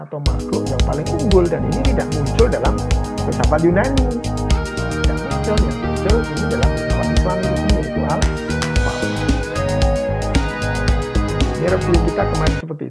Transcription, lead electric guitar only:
4.51 A#4
5.30 G#4
5.83 G4
6.10 A#4
6.63 D#5
8.23 A#4
8.49 B4
9.55 C#5
10.35 B4
10.88 G#4
11.41 F#4
11.94 G#4
12.21 G#4
12.47 B4

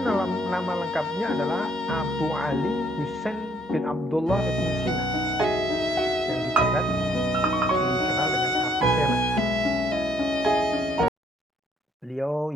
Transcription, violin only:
Already playing: A#4
4.30 D#5
4.87 F#5
5.44 E5
6.62 D#5
7.75 F#5
8.84 G#5
9.38 E5
9.92 D#5
11.02 C#5

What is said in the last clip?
nama, nama lengkapnya adalah Abu Ali Husain bin Abdullah Ibnu Sina. Yang di barat dikenal dengan Avicenna. Beliau